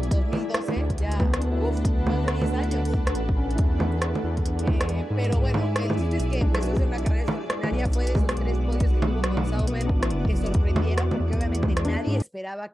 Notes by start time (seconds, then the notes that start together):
Already playing: F#3 G#3 B3
0.03 closed hi-hat
0.11 D4 A4 B4 F#5, kick, closed hi-hat
0.33 low bongo
0.54 cross-stick, closed hi-hat
0.68 low bongo
0.76 D2
0.90 kick, closed hi-hat
0.98 closed hi-hat
1.12 closed hi-hat
1.20 B3, kick, low bongo
1.34 cross-stick, closed hi-hat
1.39 D2 D4, closed hi-hat
1.52 E4
1.77 closed hi-hat
1.85 kick, closed hi-hat
2.07 low bongo
2.28 cross-stick, closed hi-hat
2.41 low bongo
2.50 D2
2.63 closed hi-hat
2.71 closed hi-hat
2.85 closed hi-hat
2.93 kick
3.07 cross-stick, closed hi-hat
3.15 A1, closed hi-hat
3.29 kick
3.37 C#4
3.51 closed hi-hat
3.55 E2 E4 G#4 D5, kick, closed hi-hat
3.80 low bongo
4.02 cross-stick, closed hi-hat
4.15 low bongo
4.23 E2
4.37 kick, closed hi-hat
4.46 closed hi-hat
4.59 closed hi-hat
4.67 kick, low bongo
4.81 cross-stick, closed hi-hat
4.89 closed hi-hat
5.10 G#2
5.24 closed hi-hat
5.32 kick, closed hi-hat
5.54 low bongo
5.76 cross-stick, closed hi-hat
5.90 low bongo
5.98 E2
6.11 closed hi-hat
6.19 B1, closed hi-hat
6.33 closed hi-hat
6.41 B1 D4, kick
6.55 cross-stick, closed hi-hat
6.60 F#4, closed hi-hat
6.73 G#4, kick
6.98 closed hi-hat
7.06 B3 F#4, kick, closed hi-hat
7.28 low bongo
7.50 cross-stick, closed hi-hat
7.63 low bongo
7.72 B1
7.85 kick, closed hi-hat
7.93 closed hi-hat
8.07 closed hi-hat
8.15 G#3, kick, low bongo
8.29 cross-stick, closed hi-hat
8.37 B1, closed hi-hat
8.72 closed hi-hat
8.80 kick, closed hi-hat
9.02 low bongo
9.24 cross-stick, closed hi-hat
9.37 low bongo
9.46 B1
9.59 kick, closed hi-hat
9.67 B3, closed hi-hat
9.81 closed hi-hat
9.87 A1 D4, kick
10.00 E4, cross-stick, closed hi-hat
10.10 F#1, closed hi-hat
10.25 kick
10.46 closed hi-hat
10.54 E2 E4 G#4, kick, closed hi-hat
10.76 low bongo
10.98 cross-stick, closed hi-hat
11.11 low bongo
11.20 E2
11.33 kick, closed hi-hat
11.41 closed hi-hat
11.55 closed hi-hat
11.63 kick, low bongo
11.77 cross-stick, closed hi-hat
11.85 D4, closed hi-hat
12.07 G#2